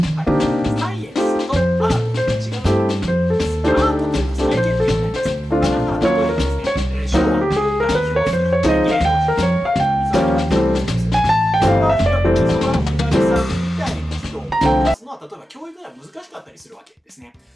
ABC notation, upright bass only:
X:1
M:4/4
L:1/8
Q:"Swing" 1/4=160
K:Fmix
V:1 name="Upright bass" clef=bass
E, D, C, A,,2 z3 | [K:F] F,,2 B,,2 A,,2 G,,2 | F,,2 _E,,2 D,,2 C,,2 | B,,,2 A,,, z D,,2 (3C,, B,,, A,,, |
_E,,2 _D,, z C,,2 =D,,2 | _D,,2 _E,,2 F,,2 D,, z | _E,,2 F,, z _D,,2 E,,2 | C,,2 B,,,2 A,,,2 G,,,2 |
F,,,2 (3A,,, F,,, E,,, D,,2 C,,2 | [K:Cdor] F,,2 E,,2 D,, z C,,2 |]